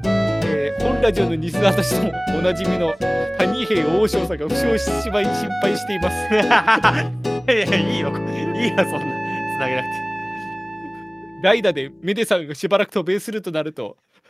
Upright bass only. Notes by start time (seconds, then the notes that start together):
0.03 A1
0.41 G1
0.78 F#1
1.16 A#1
1.53 B1
2.27 F#1
3.00 F#1
3.75 C#2
4.48 C#2
5.23 G#1
6.01 E2
6.81 B1
7.66 A1